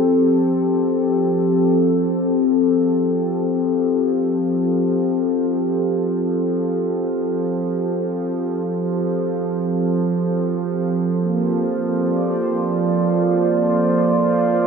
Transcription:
0, 0, Header, 1, 2, 480
1, 0, Start_track
1, 0, Key_signature, -1, "major"
1, 0, Tempo, 500000
1, 14077, End_track
2, 0, Start_track
2, 0, Title_t, "Analog synth pad"
2, 0, Program_c, 0, 89
2, 0, Note_on_c, 0, 53, 61
2, 0, Note_on_c, 0, 60, 68
2, 0, Note_on_c, 0, 67, 74
2, 0, Note_on_c, 0, 69, 79
2, 10739, Note_on_c, 0, 58, 71
2, 10994, Note_on_c, 0, 65, 88
2, 11543, Note_on_c, 0, 74, 74
2, 11671, Note_on_c, 0, 72, 75
2, 12293, Note_off_c, 0, 67, 0
2, 13343, Note_off_c, 0, 60, 0
2, 13902, Note_off_c, 0, 69, 0
2, 14077, Note_off_c, 0, 53, 0
2, 14077, Note_off_c, 0, 58, 0
2, 14077, Note_off_c, 0, 65, 0
2, 14077, Note_off_c, 0, 72, 0
2, 14077, Note_off_c, 0, 74, 0
2, 14077, End_track
0, 0, End_of_file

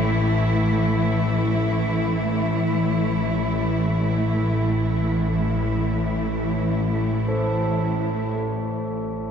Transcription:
0, 0, Header, 1, 5, 480
1, 0, Start_track
1, 0, Tempo, 500000
1, 8937, End_track
2, 0, Start_track
2, 0, Title_t, "Church bells"
2, 0, Program_c, 0, 14
2, 6990, Note_on_c, 0, 69, 48
2, 8937, Note_off_c, 0, 69, 0
2, 8937, End_track
3, 0, Start_track
3, 0, Title_t, "Singing bowl"
3, 0, Program_c, 1, 14
3, 8017, Note_on_c, 1, 57, 48
3, 8021, Note_on_c, 1, 69, 47
3, 8937, Note_off_c, 1, 57, 0
3, 8937, Note_off_c, 1, 69, 0
3, 8937, End_track
4, 0, Start_track
4, 0, Title_t, "Cello section"
4, 0, Program_c, 2, 48
4, 0, Note_on_c, 2, 52, 62
4, 0, Note_on_c, 2, 57, 65
4, 0, Note_on_c, 2, 64, 64
4, 8012, Note_off_c, 2, 57, 0
4, 8013, Note_off_c, 2, 52, 0
4, 8013, Note_off_c, 2, 64, 0
4, 8937, End_track
5, 0, Start_track
5, 0, Title_t, "Synth drone"
5, 0, Program_c, 3, 95
5, 0, Note_on_c, 3, 33, 76
5, 0, Note_on_c, 3, 45, 71
5, 8004, Note_off_c, 3, 45, 0
5, 8010, Note_off_c, 3, 33, 0
5, 8016, Note_on_c, 3, 45, 71
5, 8022, Note_on_c, 3, 33, 65
5, 8937, Note_off_c, 3, 33, 0
5, 8937, Note_off_c, 3, 45, 0
5, 8937, End_track
0, 0, End_of_file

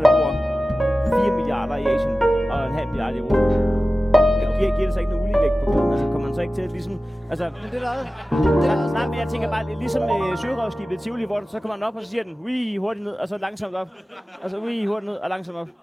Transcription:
0, 0, Header, 1, 3, 480
1, 0, Start_track
1, 0, Key_signature, -3, "major"
1, 0, Tempo, 1088929
1, 957, Tempo, 1138520
1, 1436, Time_signature, 4, 2, 24, 8
1, 1437, Tempo, 1181102
1, 1917, Tempo, 1237113
1, 2397, Tempo, 1310044
1, 2877, Tempo, 1405152
1, 5318, End_track
2, 0, Start_track
2, 0, Title_t, "Grand piano"
2, 0, Program_c, 0, 0
2, 0, Control_c, 0, 64, 127
2, 0, Note_on_c, 0, 46, 54
2, 0, Note_on_c, 0, 61, 49
2, 0, Note_on_c, 0, 63, 45
2, 0, Note_on_c, 0, 66, 53
2, 0, Note_on_c, 0, 70, 83
2, 22, Note_on_c, 0, 75, 95
2, 337, Note_off_c, 0, 75, 0
2, 353, Note_on_c, 0, 73, 72
2, 494, Note_off_c, 0, 73, 0
2, 494, Note_on_c, 0, 71, 76
2, 817, Note_off_c, 0, 71, 0
2, 818, Note_on_c, 0, 73, 77
2, 971, Note_off_c, 0, 73, 0
2, 973, Note_off_c, 0, 70, 0
2, 973, Note_on_c, 0, 70, 80
2, 1430, Note_off_c, 0, 63, 0
2, 1433, Note_on_c, 0, 56, 45
2, 1433, Note_on_c, 0, 60, 37
2, 1436, Note_off_c, 0, 46, 0
2, 1436, Note_off_c, 0, 61, 0
2, 1436, Note_on_c, 0, 63, 39
2, 1437, Note_off_c, 0, 66, 0
2, 1437, Note_on_c, 0, 67, 45
2, 1441, Control_c, 0, 64, 0
2, 1448, Note_on_c, 0, 72, 74
2, 1458, Note_off_c, 0, 70, 0
2, 1503, Control_c, 0, 64, 127
2, 1773, Note_off_c, 0, 72, 0
2, 1775, Note_on_c, 0, 75, 100
2, 2246, Note_on_c, 0, 74, 72
2, 2259, Note_off_c, 0, 75, 0
2, 2368, Note_off_c, 0, 56, 0
2, 2374, Note_on_c, 0, 56, 49
2, 2383, Note_off_c, 0, 60, 0
2, 2389, Note_on_c, 0, 60, 42
2, 2396, Note_off_c, 0, 63, 0
2, 2397, Note_off_c, 0, 67, 0
2, 2401, Control_c, 0, 64, 0
2, 2404, Note_on_c, 0, 62, 41
2, 2415, Note_on_c, 0, 65, 54
2, 2471, Control_c, 0, 64, 127
2, 3184, Note_off_c, 0, 74, 0
2, 3313, Note_on_c, 0, 39, 59
2, 3337, Note_on_c, 0, 51, 47
2, 3342, Note_off_c, 0, 56, 0
2, 3348, Note_off_c, 0, 60, 0
2, 3355, Note_off_c, 0, 62, 0
2, 3356, Control_c, 0, 64, 0
2, 3356, Note_on_c, 0, 55, 46
2, 3360, Note_off_c, 0, 65, 0
2, 3362, Note_on_c, 0, 70, 65
2, 3379, Note_on_c, 0, 62, 47
2, 3398, Note_on_c, 0, 65, 56
2, 3421, Control_c, 0, 64, 127
2, 3834, Note_off_c, 0, 70, 0
2, 3839, Note_on_c, 0, 70, 40
2, 3867, Note_on_c, 0, 74, 35
2, 3894, Note_on_c, 0, 77, 32
2, 3923, Note_on_c, 0, 82, 37
2, 3959, Note_on_c, 0, 86, 33
2, 3996, Note_on_c, 0, 89, 32
2, 4037, Note_on_c, 0, 94, 30
2, 4350, Note_off_c, 0, 39, 0
2, 4373, Note_off_c, 0, 51, 0
2, 4393, Note_off_c, 0, 55, 0
2, 4416, Note_off_c, 0, 62, 0
2, 4435, Note_off_c, 0, 65, 0
2, 4862, Note_off_c, 0, 70, 0
2, 4890, Note_off_c, 0, 74, 0
2, 4917, Note_off_c, 0, 77, 0
2, 4946, Note_off_c, 0, 82, 0
2, 4982, Note_off_c, 0, 86, 0
2, 5019, Note_off_c, 0, 89, 0
2, 5060, Note_off_c, 0, 94, 0
2, 5318, End_track
3, 0, Start_track
3, 0, Title_t, "Upright bass"
3, 0, Program_c, 1, 32
3, 0, Note_on_c, 1, 35, 79
3, 136, Note_off_c, 1, 35, 0
3, 143, Note_on_c, 1, 37, 49
3, 295, Note_off_c, 1, 37, 0
3, 306, Note_on_c, 1, 36, 62
3, 457, Note_off_c, 1, 36, 0
3, 467, Note_on_c, 1, 30, 68
3, 1096, Note_off_c, 1, 30, 0
3, 1113, Note_on_c, 1, 34, 54
3, 1262, Note_off_c, 1, 34, 0
3, 1275, Note_on_c, 1, 30, 56
3, 1426, Note_off_c, 1, 30, 0
3, 1432, Note_on_c, 1, 29, 74
3, 2379, Note_off_c, 1, 29, 0
3, 2395, Note_on_c, 1, 34, 71
3, 3337, Note_off_c, 1, 34, 0
3, 3352, Note_on_c, 1, 39, 70
3, 4375, Note_off_c, 1, 39, 0
3, 5318, End_track
0, 0, End_of_file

